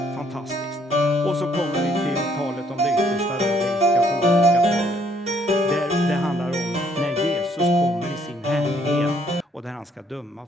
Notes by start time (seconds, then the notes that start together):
Already playing: C3 F4
0.50 D#4
0.91 D3 D4
1.54 D#3
1.74 F3 C4
1.95 G3
2.15 C4 D#4
2.78 F4
2.97 G#3 G4
3.19 G#4
3.39 G3 A#4
3.60 G4
3.81 F4
4.02 D#4
4.22 F3 D4
4.43 F4
4.63 G#3 C5
4.71 A#4
4.79 C5
5.26 A#4
5.48 G3 G#4
5.68 G4
5.90 F3 G#4
6.53 A#4
6.74 D#3 C5
6.96 D5
7.16 G3 B4
7.59 F3
8.02 D#3
8.44 D3
8.65 C3
8.85 D3
9.07 D#3
9.27 F3